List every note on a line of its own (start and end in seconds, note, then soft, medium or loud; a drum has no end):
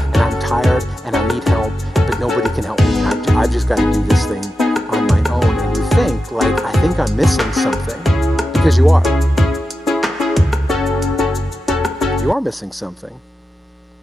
0.14 0.56 F#1 loud
0.14 0.60 C#4 medium
0.14 0.60 F#4 medium
0.14 0.60 A4 loud
0.14 kick loud
0.14 shaker medium
0.31 shaker soft
0.48 shaker medium
0.64 0.92 F#1 loud
0.64 0.78 C#4 medium
0.64 0.78 F#4 medium
0.64 0.78 A4 medium
0.64 kick medium
0.64 shaker medium
0.80 shaker medium
0.97 shaker medium
1.13 1.27 E1 medium
1.13 1.27 C#4 medium
1.13 1.28 F#4 medium
1.13 1.28 A4 medium
1.13 shaker medium
1.30 cross-stick medium
1.30 shaker medium
1.46 1.88 F#1 loud
1.46 1.60 C#4 medium
1.46 1.61 F#4 medium
1.46 1.61 A4 loud
1.46 kick medium
1.46 shaker medium
1.63 shaker soft
1.79 shaker medium
1.95 2.24 F#1 loud
1.95 2.10 C#4 medium
1.95 2.10 F#4 medium
1.95 2.10 A4 medium
1.95 kick loud
1.95 shaker medium
2.12 cross-stick loud
2.12 shaker medium
2.29 2.43 C#4 medium
2.29 2.43 F#4 medium
2.29 2.43 A4 medium
2.29 shaker medium
2.45 2.59 E1 loud
2.45 cross-stick medium
2.45 shaker medium
2.62 shaker medium
2.78 3.06 G#1 loud
2.78 3.24 B3 medium
2.78 3.24 D#4 medium
2.78 3.24 G#4 loud
2.78 kick loud
2.78 crash medium
2.78 shaker medium
2.95 shaker soft
3.11 cross-stick medium
3.11 closed hi-hat medium
3.11 shaker medium
3.27 3.69 B1 medium
3.27 3.42 B3 medium
3.27 3.42 D#4 medium
3.27 3.42 G#4 medium
3.27 kick loud
3.27 shaker medium
3.44 shaker medium
3.61 shaker medium
3.77 4.05 G#1 loud
3.77 3.91 B3 medium
3.77 3.91 D#4 medium
3.77 3.92 G#4 medium
3.77 closed hi-hat medium
3.77 shaker medium
3.94 shaker medium
4.10 4.24 B3 medium
4.10 4.24 D#4 medium
4.10 4.25 G#4 loud
4.10 kick loud
4.10 shaker medium
4.27 shaker soft
4.43 closed hi-hat medium
4.43 shaker medium
4.59 4.74 B3 medium
4.59 4.74 D#4 medium
4.59 4.74 G#4 medium
4.59 shaker medium
4.76 cross-stick loud
4.76 shaker medium
4.92 5.07 B3 medium
4.92 5.07 D#4 medium
4.92 5.07 G#4 medium
4.92 shaker medium
5.09 5.37 D#2 medium
5.09 kick medium
5.09 closed hi-hat medium
5.09 shaker medium
5.25 cross-stick medium
5.25 shaker medium
5.42 5.84 G#1 loud
5.42 5.87 C4 loud
5.42 5.88 F#4 medium
5.42 5.88 G#4 loud
5.42 kick loud
5.42 shaker medium
5.59 shaker soft
5.75 closed hi-hat medium
5.75 shaker medium
5.91 6.19 G#1 loud
5.91 6.05 C4 medium
5.91 6.06 F#4 medium
5.91 6.06 G#4 medium
5.91 kick medium
5.91 shaker medium
6.08 shaker medium
6.25 shaker medium
6.41 6.55 F#1 medium
6.41 6.55 C4 medium
6.41 6.55 F#4 medium
6.41 6.55 G#4 medium
6.41 closed hi-hat medium
6.41 shaker soft
6.58 cross-stick medium
6.58 shaker medium
6.74 7.16 G#1 loud
6.74 6.88 C4 loud
6.74 6.88 F#4 medium
6.74 6.88 G#4 loud
6.74 kick loud
6.74 shaker medium
6.91 shaker soft
7.07 closed hi-hat medium
7.07 shaker medium
7.23 7.51 G#1 medium
7.23 7.37 C4 medium
7.23 7.37 F#4 medium
7.23 7.38 G#4 medium
7.23 kick loud
7.23 shaker medium
7.40 cross-stick loud
7.40 clap loud
7.40 shaker medium
7.56 7.70 C4 medium
7.56 7.71 F#4 medium
7.56 7.71 G#4 medium
7.56 shaker medium
7.73 7.87 F#1 medium
7.73 cross-stick medium
7.73 closed hi-hat medium
7.73 shaker medium
7.89 shaker medium
8.06 8.34 C#2 loud
8.06 8.51 C#4 loud
8.06 8.51 E4 medium
8.06 8.52 G#4 loud
8.06 kick loud
8.06 shaker medium
8.22 shaker medium
8.39 cross-stick medium
8.39 closed hi-hat medium
8.39 shaker medium
8.55 8.97 E2 medium
8.55 8.69 C#4 medium
8.55 8.69 E4 medium
8.55 8.70 G#4 medium
8.55 kick medium
8.55 shaker medium
8.71 shaker medium
8.88 shaker medium
9.04 9.32 C#2 medium
9.04 9.19 C#4 medium
9.04 9.19 E4 medium
9.04 9.19 G#4 medium
9.04 closed hi-hat medium
9.04 shaker medium
9.21 shaker medium
9.37 9.52 C#4 medium
9.37 9.52 E4 medium
9.37 9.52 G#4 loud
9.37 kick loud
9.37 shaker medium
9.54 shaker soft
9.71 closed hi-hat medium
9.71 shaker medium
9.87 10.01 C#4 medium
9.87 10.01 E4 medium
9.87 10.01 G#4 medium
9.87 shaker medium
10.03 cross-stick loud
10.03 clap loud
10.03 shaker medium
10.20 10.34 C#4 medium
10.20 10.34 E4 medium
10.20 10.34 G#4 medium
10.20 shaker medium
10.36 10.64 C#2 medium
10.36 kick medium
10.36 closed hi-hat medium
10.36 shaker medium
10.53 cross-stick medium
10.53 shaker medium
10.69 11.11 F#1 loud
10.69 11.15 C#4 loud
10.69 11.15 F#4 medium
10.69 11.15 A4 loud
10.69 shaker medium
10.86 shaker soft
11.02 closed hi-hat medium
11.02 shaker medium
11.19 11.47 F#1 loud
11.19 11.33 C#4 medium
11.19 11.33 F#4 medium
11.19 11.33 A4 medium
11.19 shaker medium
11.35 shaker medium
11.52 shaker medium
11.68 11.82 E1 loud
11.68 11.82 C#4 medium
11.68 11.83 F#4 medium
11.68 11.83 A4 medium
11.68 closed hi-hat medium
11.68 shaker medium
11.85 cross-stick medium
11.85 shaker medium
12.01 12.32 F#1 loud
12.01 12.15 C#4 medium
12.01 12.16 F#4 medium
12.01 12.16 A4 loud
12.01 shaker medium
12.18 shaker soft